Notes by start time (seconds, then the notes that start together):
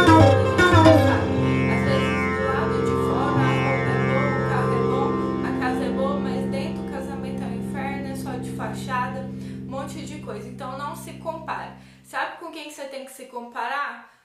Already playing: C2 F2 C3
0.07 D#4, tabla tin, tabla ge
0.20 C4, tabla na, tabla ge
0.28 F2 C5
0.45 C5
0.58 F4, tabla ke
0.71 D#4, tabla tin, tabla ge
0.85 F2 C4, tabla na, tabla ge
1.37 C3
1.87 C3
2.37 C2
2.87 F2
3.36 C3
3.87 C3
4.36 C2